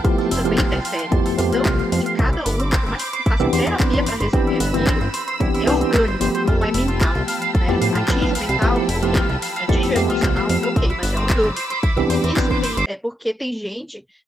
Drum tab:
HH |xxoxxxoxxooxxxox|xxoxxxoxxxoxxxox|xxoxxxoxxooxxxox|xxoxxxoxxxoxxxox|
CP |----x-------x---|----x-------x---|----x-------x---|----x-------x---|
BD |o---o---o---o---|o---o---o---oo--|o---o---o---o---|o---o---o---oo--|

HH |xxoxxxoxxooxxxox|xxoxxxoxxxoxxxox|
CP |----x-------x---|----x-------x---|
BD |o---o---o---o---|o---o---o---oo--|